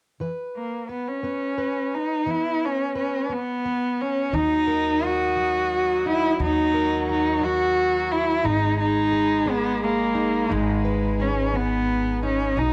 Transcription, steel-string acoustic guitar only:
0.20 0.82 E3 medium
0.20 0.89 B4 soft
0.89 1.24 B4 soft
1.23 1.85 B3 soft
1.23 1.57 B4 soft
1.58 2.23 B4 medium
2.26 2.88 E3 medium
2.26 3.28 B3 soft
2.95 4.29 B4 soft
3.29 3.64 B3 soft
3.65 4.33 B3 soft
4.33 4.95 D#3 medium
4.33 5.02 D#4 medium
4.67 6.74 A#4 medium
5.03 6.05 D#4 medium
5.36 5.99 F#3 medium
6.06 6.40 D#4 medium
6.39 7.01 D#3 medium
6.39 8.44 D#4 medium
6.74 8.47 A#4 medium
7.09 8.41 F#4 medium
7.41 8.03 F#3 medium
8.43 9.06 G#2 medium
8.43 10.14 D#4 medium
8.78 9.12 G#4 medium
9.12 10.46 G#4 medium
9.46 10.09 B3 medium
10.15 10.49 D#4 medium
10.49 11.12 G#2 medium
10.49 12.23 D#4 medium
10.85 12.73 B4 medium
11.20 12.53 G#4 medium
11.54 12.16 B3 medium
12.23 12.56 D#4 medium
12.56 12.73 B2 medium
12.56 12.73 D#4 medium

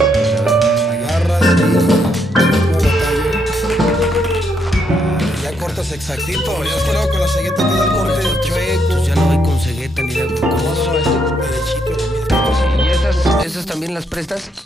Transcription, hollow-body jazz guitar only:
0.00 0.44 C#5 loud
0.47 1.06 D5 medium
3.79 3.93 F3 medium
3.79 3.94 A3 medium
3.79 3.94 D4 medium
4.89 5.18 D#3 medium
4.89 5.18 F#3 medium
4.89 5.18 C#4 medium
4.89 5.18 F4 medium
7.58 8.18 G3 medium
7.58 8.19 C4 medium
7.58 8.19 F4 medium
9.16 9.44 E3 medium
9.16 9.45 D4 medium
9.16 9.45 G4 medium
9.16 9.45 A#4 medium
10.43 10.57 D3 medium
10.43 10.57 C4 medium
10.43 10.57 F4 medium
10.43 10.57 A4 medium
11.05 11.33 D3 medium
11.05 11.34 C4 medium
11.05 11.34 F4 medium
11.05 11.34 A4 medium
12.31 12.45 A#3 medium
12.31 12.46 D#4 medium
12.31 12.46 G4 medium
13.25 13.39 F3 medium
13.25 13.40 A3 medium
13.25 13.40 D#4 medium
13.25 13.40 G4 medium

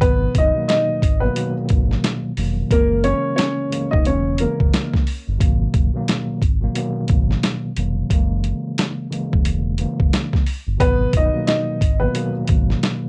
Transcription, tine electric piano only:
0.00 0.50 B2 medium
0.00 0.50 D#3 medium
0.00 0.51 F#3 medium
0.00 0.51 B3 loud
0.54 0.99 B2 medium
0.54 0.99 D#3 medium
0.54 1.00 F#3 medium
0.54 1.00 A#3 loud
1.21 1.33 B2 medium
1.21 1.35 D#3 medium
1.21 1.36 F#3 medium
1.21 1.36 A#3 loud
1.35 2.30 B2 medium
1.35 2.31 D#3 medium
1.35 2.31 F#3 medium
1.35 2.32 A#3 medium
2.36 2.68 B2 medium
2.36 2.69 D#3 medium
2.36 2.69 F#3 medium
2.36 2.70 A#3 medium
2.71 3.66 C#3 loud
2.71 3.66 E3 medium
2.71 3.67 G#3 medium
2.71 3.67 A#3 loud
3.70 4.34 C#3 medium
3.70 4.35 E3 medium
3.70 4.35 G#3 medium
3.70 4.36 A#3 loud
4.39 5.02 C#3 medium
4.39 5.03 E3 medium
4.39 5.03 G#3 medium
4.39 5.04 A#3 medium
5.38 5.89 B2 medium
5.38 5.89 D#3 medium
5.38 5.90 F#3 medium
5.38 5.90 A#3 loud
5.94 6.38 B2 medium
5.94 6.39 D#3 medium
5.94 6.39 F#3 medium
5.94 6.39 A#3 loud
6.61 6.73 B2 medium
6.61 6.74 D#3 medium
6.61 6.75 F#3 medium
6.61 6.76 A#3 loud
6.75 7.70 B2 medium
6.75 7.70 D#3 medium
6.75 7.71 F#3 medium
6.75 7.71 A#3 medium
7.76 8.08 B2 medium
7.76 8.09 D#3 medium
7.76 8.09 F#3 medium
7.76 8.09 A#3 medium
8.11 9.05 C#3 loud
8.11 9.06 E3 medium
8.11 9.06 G#3 medium
8.11 9.07 A#3 loud
9.10 9.74 C#3 medium
9.10 9.74 E3 medium
9.10 9.75 G#3 medium
9.10 9.75 A#3 loud
9.78 10.42 C#3 medium
9.78 10.42 E3 medium
9.78 10.43 G#3 medium
9.78 10.43 A#3 loud
10.78 11.28 B2 medium
10.78 11.29 D#3 medium
10.78 11.29 F#3 medium
10.78 11.30 B3 loud
11.33 11.77 B2 medium
11.33 11.78 D#3 medium
11.33 11.78 F#3 medium
11.33 11.79 A#3 loud
12.00 12.13 B2 medium
12.00 12.14 D#3 medium
12.00 12.15 F#3 medium
12.00 12.16 A#3 loud
12.14 13.09 B2 medium
12.14 13.09 D#3 medium
12.14 13.09 F#3 medium
12.14 13.09 A#3 loud

